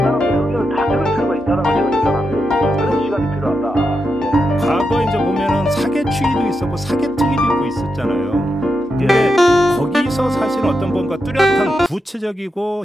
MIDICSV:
0, 0, Header, 1, 3, 480
1, 0, Start_track
1, 0, Tempo, 286807
1, 1481, Time_signature, 4, 2, 24, 8
1, 19849, End_track
2, 0, Start_track
2, 0, Title_t, "Tenor saxophone"
2, 0, Program_c, 0, 66
2, 15212, Note_on_c, 0, 67, 97
2, 15653, Note_off_c, 0, 67, 0
2, 15689, Note_on_c, 0, 65, 101
2, 16313, Note_off_c, 0, 65, 0
2, 16646, Note_on_c, 0, 62, 71
2, 16732, Note_off_c, 0, 62, 0
2, 16838, Note_on_c, 0, 60, 82
2, 18499, Note_off_c, 0, 60, 0
2, 19062, Note_on_c, 0, 67, 103
2, 19527, Note_on_c, 0, 63, 90
2, 19552, Note_off_c, 0, 67, 0
2, 19722, Note_off_c, 0, 63, 0
2, 19729, Note_on_c, 0, 65, 93
2, 19849, Note_off_c, 0, 65, 0
2, 19849, End_track
3, 0, Start_track
3, 0, Title_t, "Grand piano"
3, 0, Program_c, 1, 0
3, 30, Note_on_c, 1, 60, 58
3, 36, Note_on_c, 1, 58, 59
3, 42, Note_on_c, 1, 62, 55
3, 48, Note_on_c, 1, 65, 65
3, 60, Note_on_c, 1, 75, 73
3, 83, Note_on_c, 1, 63, 55
3, 320, Note_off_c, 1, 65, 0
3, 328, Note_off_c, 1, 75, 0
3, 340, Note_off_c, 1, 63, 0
3, 341, Note_off_c, 1, 60, 0
3, 343, Note_on_c, 1, 72, 77
3, 343, Note_on_c, 1, 77, 95
3, 344, Note_off_c, 1, 58, 0
3, 345, Note_on_c, 1, 65, 80
3, 346, Note_on_c, 1, 74, 78
3, 347, Note_off_c, 1, 62, 0
3, 494, Note_on_c, 1, 31, 69
3, 516, Note_off_c, 1, 74, 0
3, 524, Note_off_c, 1, 72, 0
3, 524, Note_off_c, 1, 77, 0
3, 525, Note_off_c, 1, 65, 0
3, 541, Note_on_c, 1, 74, 58
3, 546, Note_on_c, 1, 70, 43
3, 548, Note_on_c, 1, 62, 52
3, 549, Note_on_c, 1, 67, 45
3, 917, Note_off_c, 1, 31, 0
3, 942, Note_off_c, 1, 62, 0
3, 967, Note_on_c, 1, 62, 53
3, 971, Note_on_c, 1, 60, 49
3, 972, Note_on_c, 1, 58, 58
3, 982, Note_on_c, 1, 65, 58
3, 1244, Note_off_c, 1, 74, 0
3, 1246, Note_off_c, 1, 70, 0
3, 1248, Note_off_c, 1, 67, 0
3, 1289, Note_off_c, 1, 62, 0
3, 1291, Note_off_c, 1, 60, 0
3, 1292, Note_off_c, 1, 58, 0
3, 1296, Note_on_c, 1, 82, 86
3, 1297, Note_off_c, 1, 65, 0
3, 1298, Note_on_c, 1, 79, 76
3, 1302, Note_on_c, 1, 70, 70
3, 1304, Note_on_c, 1, 77, 77
3, 1459, Note_on_c, 1, 31, 69
3, 1476, Note_off_c, 1, 79, 0
3, 1480, Note_off_c, 1, 82, 0
3, 1483, Note_off_c, 1, 70, 0
3, 1484, Note_off_c, 1, 77, 0
3, 1502, Note_on_c, 1, 79, 74
3, 1507, Note_on_c, 1, 67, 64
3, 1508, Note_on_c, 1, 74, 68
3, 1509, Note_on_c, 1, 72, 58
3, 1765, Note_on_c, 1, 81, 102
3, 1769, Note_off_c, 1, 79, 0
3, 1772, Note_off_c, 1, 67, 0
3, 1772, Note_off_c, 1, 74, 0
3, 1772, Note_on_c, 1, 69, 87
3, 1773, Note_off_c, 1, 72, 0
3, 1879, Note_off_c, 1, 31, 0
3, 1954, Note_off_c, 1, 81, 0
3, 1958, Note_off_c, 1, 69, 0
3, 1964, Note_on_c, 1, 58, 59
3, 1964, Note_on_c, 1, 60, 52
3, 1972, Note_on_c, 1, 65, 68
3, 1973, Note_on_c, 1, 62, 56
3, 2000, Note_on_c, 1, 77, 61
3, 2004, Note_on_c, 1, 74, 55
3, 2009, Note_on_c, 1, 72, 51
3, 2267, Note_off_c, 1, 58, 0
3, 2267, Note_off_c, 1, 60, 0
3, 2271, Note_off_c, 1, 65, 0
3, 2272, Note_off_c, 1, 62, 0
3, 2447, Note_on_c, 1, 43, 69
3, 2456, Note_on_c, 1, 31, 73
3, 2694, Note_off_c, 1, 77, 0
3, 2696, Note_off_c, 1, 74, 0
3, 2699, Note_off_c, 1, 72, 0
3, 2754, Note_on_c, 1, 82, 108
3, 2760, Note_on_c, 1, 79, 82
3, 2764, Note_on_c, 1, 77, 89
3, 2766, Note_on_c, 1, 70, 93
3, 2854, Note_off_c, 1, 43, 0
3, 2859, Note_off_c, 1, 31, 0
3, 2915, Note_on_c, 1, 58, 53
3, 2918, Note_off_c, 1, 79, 0
3, 2925, Note_on_c, 1, 65, 68
3, 2929, Note_off_c, 1, 82, 0
3, 2933, Note_on_c, 1, 62, 50
3, 2934, Note_off_c, 1, 77, 0
3, 2934, Note_on_c, 1, 60, 55
3, 2935, Note_off_c, 1, 70, 0
3, 2943, Note_on_c, 1, 79, 83
3, 2950, Note_on_c, 1, 72, 64
3, 2954, Note_on_c, 1, 67, 63
3, 2962, Note_on_c, 1, 74, 56
3, 3209, Note_off_c, 1, 79, 0
3, 3213, Note_off_c, 1, 72, 0
3, 3215, Note_off_c, 1, 67, 0
3, 3218, Note_on_c, 1, 69, 74
3, 3218, Note_on_c, 1, 81, 103
3, 3219, Note_off_c, 1, 74, 0
3, 3223, Note_off_c, 1, 58, 0
3, 3228, Note_off_c, 1, 65, 0
3, 3232, Note_off_c, 1, 60, 0
3, 3232, Note_off_c, 1, 62, 0
3, 3390, Note_on_c, 1, 31, 70
3, 3400, Note_off_c, 1, 81, 0
3, 3401, Note_off_c, 1, 69, 0
3, 3439, Note_on_c, 1, 79, 83
3, 3444, Note_on_c, 1, 67, 68
3, 3445, Note_on_c, 1, 72, 56
3, 3446, Note_on_c, 1, 74, 64
3, 3804, Note_off_c, 1, 31, 0
3, 3877, Note_on_c, 1, 58, 63
3, 3886, Note_on_c, 1, 60, 55
3, 3888, Note_on_c, 1, 65, 67
3, 3891, Note_on_c, 1, 62, 55
3, 4133, Note_off_c, 1, 79, 0
3, 4135, Note_off_c, 1, 67, 0
3, 4136, Note_off_c, 1, 72, 0
3, 4136, Note_off_c, 1, 74, 0
3, 4183, Note_off_c, 1, 58, 0
3, 4188, Note_off_c, 1, 60, 0
3, 4189, Note_off_c, 1, 65, 0
3, 4191, Note_off_c, 1, 62, 0
3, 4191, Note_on_c, 1, 77, 76
3, 4192, Note_on_c, 1, 79, 86
3, 4192, Note_on_c, 1, 82, 101
3, 4194, Note_on_c, 1, 70, 82
3, 4359, Note_on_c, 1, 31, 64
3, 4360, Note_on_c, 1, 43, 69
3, 4361, Note_off_c, 1, 79, 0
3, 4367, Note_off_c, 1, 77, 0
3, 4367, Note_off_c, 1, 82, 0
3, 4368, Note_off_c, 1, 70, 0
3, 4386, Note_on_c, 1, 79, 78
3, 4398, Note_on_c, 1, 74, 69
3, 4401, Note_on_c, 1, 67, 63
3, 4402, Note_on_c, 1, 72, 62
3, 4650, Note_off_c, 1, 79, 0
3, 4656, Note_off_c, 1, 74, 0
3, 4658, Note_off_c, 1, 67, 0
3, 4658, Note_off_c, 1, 72, 0
3, 4658, Note_on_c, 1, 81, 92
3, 4662, Note_on_c, 1, 69, 75
3, 4769, Note_off_c, 1, 31, 0
3, 4770, Note_off_c, 1, 43, 0
3, 4840, Note_off_c, 1, 81, 0
3, 4840, Note_on_c, 1, 58, 58
3, 4842, Note_off_c, 1, 69, 0
3, 4850, Note_on_c, 1, 65, 62
3, 4855, Note_on_c, 1, 60, 50
3, 4857, Note_on_c, 1, 62, 53
3, 4880, Note_on_c, 1, 81, 85
3, 4885, Note_on_c, 1, 69, 67
3, 5145, Note_off_c, 1, 58, 0
3, 5149, Note_off_c, 1, 65, 0
3, 5152, Note_off_c, 1, 60, 0
3, 5153, Note_off_c, 1, 62, 0
3, 5308, Note_on_c, 1, 31, 75
3, 5573, Note_off_c, 1, 81, 0
3, 5575, Note_off_c, 1, 69, 0
3, 5723, Note_off_c, 1, 31, 0
3, 5772, Note_on_c, 1, 58, 66
3, 5781, Note_on_c, 1, 60, 52
3, 5783, Note_on_c, 1, 62, 55
3, 5801, Note_on_c, 1, 65, 65
3, 6090, Note_off_c, 1, 58, 0
3, 6095, Note_off_c, 1, 60, 0
3, 6096, Note_off_c, 1, 62, 0
3, 6105, Note_off_c, 1, 65, 0
3, 6270, Note_on_c, 1, 31, 78
3, 6273, Note_on_c, 1, 43, 73
3, 6307, Note_on_c, 1, 77, 92
3, 6684, Note_off_c, 1, 31, 0
3, 6686, Note_off_c, 1, 43, 0
3, 6763, Note_on_c, 1, 58, 52
3, 6768, Note_on_c, 1, 60, 52
3, 6769, Note_on_c, 1, 62, 48
3, 6775, Note_on_c, 1, 65, 63
3, 7005, Note_off_c, 1, 77, 0
3, 7055, Note_on_c, 1, 81, 83
3, 7065, Note_off_c, 1, 58, 0
3, 7068, Note_off_c, 1, 60, 0
3, 7069, Note_off_c, 1, 62, 0
3, 7072, Note_off_c, 1, 65, 0
3, 7236, Note_on_c, 1, 43, 79
3, 7238, Note_off_c, 1, 81, 0
3, 7240, Note_on_c, 1, 31, 79
3, 7267, Note_on_c, 1, 82, 98
3, 7530, Note_off_c, 1, 82, 0
3, 7531, Note_on_c, 1, 74, 80
3, 7647, Note_off_c, 1, 43, 0
3, 7649, Note_off_c, 1, 31, 0
3, 7716, Note_off_c, 1, 74, 0
3, 7731, Note_on_c, 1, 58, 64
3, 7738, Note_on_c, 1, 60, 55
3, 7740, Note_on_c, 1, 77, 83
3, 7746, Note_on_c, 1, 62, 55
3, 7748, Note_on_c, 1, 65, 68
3, 8006, Note_off_c, 1, 77, 0
3, 8029, Note_off_c, 1, 58, 0
3, 8032, Note_off_c, 1, 60, 0
3, 8034, Note_on_c, 1, 82, 112
3, 8037, Note_off_c, 1, 62, 0
3, 8038, Note_off_c, 1, 65, 0
3, 8198, Note_on_c, 1, 31, 72
3, 8207, Note_off_c, 1, 82, 0
3, 8237, Note_on_c, 1, 81, 93
3, 8490, Note_on_c, 1, 77, 95
3, 8495, Note_off_c, 1, 81, 0
3, 8608, Note_off_c, 1, 31, 0
3, 8675, Note_off_c, 1, 77, 0
3, 8677, Note_on_c, 1, 58, 62
3, 8677, Note_on_c, 1, 62, 51
3, 8680, Note_on_c, 1, 60, 52
3, 8681, Note_on_c, 1, 79, 83
3, 8692, Note_on_c, 1, 65, 65
3, 8956, Note_off_c, 1, 79, 0
3, 8974, Note_on_c, 1, 81, 88
3, 8982, Note_off_c, 1, 58, 0
3, 8982, Note_off_c, 1, 62, 0
3, 8984, Note_off_c, 1, 60, 0
3, 8989, Note_off_c, 1, 65, 0
3, 9157, Note_off_c, 1, 81, 0
3, 9176, Note_on_c, 1, 31, 69
3, 9182, Note_on_c, 1, 82, 110
3, 9447, Note_off_c, 1, 82, 0
3, 9465, Note_on_c, 1, 74, 106
3, 9575, Note_off_c, 1, 74, 0
3, 9577, Note_off_c, 1, 31, 0
3, 9649, Note_on_c, 1, 62, 56
3, 9652, Note_on_c, 1, 58, 61
3, 9661, Note_on_c, 1, 60, 55
3, 9661, Note_on_c, 1, 65, 68
3, 9947, Note_off_c, 1, 62, 0
3, 9949, Note_off_c, 1, 58, 0
3, 9954, Note_off_c, 1, 60, 0
3, 9954, Note_off_c, 1, 65, 0
3, 10113, Note_on_c, 1, 31, 73
3, 10153, Note_on_c, 1, 79, 93
3, 10412, Note_off_c, 1, 79, 0
3, 10444, Note_on_c, 1, 82, 127
3, 10525, Note_off_c, 1, 31, 0
3, 10604, Note_on_c, 1, 60, 59
3, 10606, Note_on_c, 1, 58, 58
3, 10609, Note_on_c, 1, 62, 50
3, 10612, Note_off_c, 1, 82, 0
3, 10612, Note_on_c, 1, 65, 60
3, 10646, Note_on_c, 1, 79, 77
3, 10905, Note_off_c, 1, 60, 0
3, 10906, Note_off_c, 1, 58, 0
3, 10907, Note_off_c, 1, 62, 0
3, 10909, Note_off_c, 1, 65, 0
3, 11059, Note_on_c, 1, 31, 72
3, 11334, Note_off_c, 1, 79, 0
3, 11476, Note_off_c, 1, 31, 0
3, 11531, Note_on_c, 1, 62, 57
3, 11535, Note_on_c, 1, 58, 67
3, 11536, Note_on_c, 1, 65, 75
3, 11542, Note_on_c, 1, 60, 61
3, 11848, Note_off_c, 1, 62, 0
3, 11850, Note_off_c, 1, 58, 0
3, 11850, Note_off_c, 1, 65, 0
3, 11853, Note_off_c, 1, 60, 0
3, 12005, Note_on_c, 1, 31, 69
3, 12009, Note_on_c, 1, 43, 76
3, 12067, Note_on_c, 1, 82, 102
3, 12328, Note_off_c, 1, 82, 0
3, 12345, Note_on_c, 1, 86, 126
3, 12429, Note_off_c, 1, 31, 0
3, 12431, Note_off_c, 1, 43, 0
3, 12503, Note_on_c, 1, 58, 62
3, 12509, Note_on_c, 1, 60, 52
3, 12515, Note_on_c, 1, 62, 55
3, 12521, Note_off_c, 1, 86, 0
3, 12524, Note_on_c, 1, 65, 72
3, 12554, Note_on_c, 1, 82, 96
3, 12814, Note_off_c, 1, 58, 0
3, 12817, Note_off_c, 1, 60, 0
3, 12819, Note_off_c, 1, 62, 0
3, 12824, Note_off_c, 1, 65, 0
3, 12990, Note_on_c, 1, 31, 69
3, 13247, Note_off_c, 1, 82, 0
3, 13402, Note_off_c, 1, 31, 0
3, 13450, Note_on_c, 1, 58, 64
3, 13450, Note_on_c, 1, 60, 60
3, 13461, Note_on_c, 1, 62, 61
3, 13465, Note_on_c, 1, 65, 69
3, 13767, Note_off_c, 1, 58, 0
3, 13767, Note_off_c, 1, 60, 0
3, 13772, Note_off_c, 1, 62, 0
3, 13774, Note_off_c, 1, 65, 0
3, 13929, Note_on_c, 1, 31, 69
3, 13936, Note_on_c, 1, 43, 76
3, 14351, Note_off_c, 1, 31, 0
3, 14354, Note_off_c, 1, 43, 0
3, 14426, Note_on_c, 1, 60, 60
3, 14427, Note_on_c, 1, 62, 61
3, 14431, Note_on_c, 1, 58, 62
3, 14436, Note_on_c, 1, 65, 72
3, 14735, Note_off_c, 1, 60, 0
3, 14736, Note_off_c, 1, 62, 0
3, 14737, Note_off_c, 1, 58, 0
3, 14740, Note_off_c, 1, 65, 0
3, 14899, Note_on_c, 1, 36, 63
3, 14900, Note_on_c, 1, 48, 61
3, 15316, Note_off_c, 1, 36, 0
3, 15317, Note_off_c, 1, 48, 0
3, 15366, Note_on_c, 1, 60, 46
3, 15370, Note_on_c, 1, 58, 52
3, 15370, Note_on_c, 1, 62, 49
3, 15370, Note_on_c, 1, 65, 57
3, 15686, Note_off_c, 1, 60, 0
3, 15687, Note_off_c, 1, 65, 0
3, 15688, Note_off_c, 1, 58, 0
3, 15688, Note_off_c, 1, 62, 0
3, 15851, Note_on_c, 1, 31, 64
3, 15858, Note_on_c, 1, 43, 62
3, 16273, Note_off_c, 1, 31, 0
3, 16277, Note_off_c, 1, 43, 0
3, 16345, Note_on_c, 1, 58, 51
3, 16348, Note_on_c, 1, 60, 47
3, 16349, Note_on_c, 1, 62, 43
3, 16355, Note_on_c, 1, 65, 55
3, 16656, Note_off_c, 1, 58, 0
3, 16657, Note_off_c, 1, 60, 0
3, 16658, Note_off_c, 1, 62, 0
3, 16661, Note_off_c, 1, 65, 0
3, 16820, Note_on_c, 1, 31, 60
3, 17238, Note_off_c, 1, 31, 0
3, 17299, Note_on_c, 1, 58, 50
3, 17302, Note_on_c, 1, 60, 51
3, 17311, Note_on_c, 1, 62, 51
3, 17316, Note_on_c, 1, 65, 55
3, 17614, Note_off_c, 1, 58, 0
3, 17615, Note_off_c, 1, 60, 0
3, 17620, Note_off_c, 1, 62, 0
3, 17622, Note_off_c, 1, 65, 0
3, 17782, Note_on_c, 1, 43, 65
3, 17784, Note_on_c, 1, 31, 57
3, 18201, Note_off_c, 1, 43, 0
3, 18202, Note_off_c, 1, 31, 0
3, 18238, Note_on_c, 1, 58, 53
3, 18246, Note_on_c, 1, 60, 47
3, 18256, Note_on_c, 1, 62, 45
3, 18264, Note_on_c, 1, 65, 51
3, 18564, Note_off_c, 1, 58, 0
3, 18568, Note_off_c, 1, 60, 0
3, 18574, Note_off_c, 1, 62, 0
3, 18577, Note_off_c, 1, 65, 0
3, 18757, Note_on_c, 1, 31, 64
3, 19169, Note_off_c, 1, 31, 0
3, 19229, Note_on_c, 1, 58, 54
3, 19242, Note_on_c, 1, 65, 62
3, 19250, Note_on_c, 1, 60, 50
3, 19254, Note_on_c, 1, 62, 48
3, 19541, Note_off_c, 1, 58, 0
3, 19548, Note_off_c, 1, 65, 0
3, 19551, Note_off_c, 1, 60, 0
3, 19554, Note_off_c, 1, 62, 0
3, 19732, Note_on_c, 1, 31, 59
3, 19849, Note_off_c, 1, 31, 0
3, 19849, End_track
0, 0, End_of_file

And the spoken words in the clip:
사람들의 의견을 다 들을 필요가 있다라고 제가 주장하는 겁니다. 그래서 시간이 필요하다. 예. 과거에 이제 보면은 사개추위도 있었고 사개특위도 있고 있었잖아요. 근데 예. 거기서 사실은 어떤 뭔가 뚜렷한 구체적이고